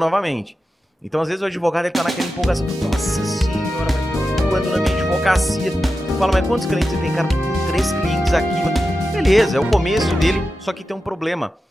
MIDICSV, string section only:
0, 0, Header, 1, 2, 480
1, 0, Start_track
1, 0, Tempo, 486224
1, 484, Time_signature, 4, 2, 24, 8
1, 11347, End_track
2, 0, Start_track
2, 0, Title_t, "String section"
2, 0, Program_c, 0, 48
2, 2415, Note_on_c, 0, 63, 72
2, 2417, Note_on_c, 0, 75, 86
2, 6211, Note_off_c, 0, 63, 0
2, 6212, Note_off_c, 0, 75, 0
2, 6254, Note_on_c, 0, 67, 81
2, 6255, Note_on_c, 0, 79, 80
2, 9569, Note_off_c, 0, 67, 0
2, 9569, Note_off_c, 0, 79, 0
2, 9606, Note_on_c, 0, 77, 88
2, 9613, Note_on_c, 0, 65, 81
2, 10070, Note_on_c, 0, 75, 79
2, 10075, Note_off_c, 0, 77, 0
2, 10077, Note_on_c, 0, 68, 82
2, 10079, Note_off_c, 0, 65, 0
2, 10079, Note_on_c, 0, 60, 79
2, 10300, Note_off_c, 0, 75, 0
2, 10303, Note_off_c, 0, 68, 0
2, 10305, Note_off_c, 0, 60, 0
2, 11347, End_track
0, 0, End_of_file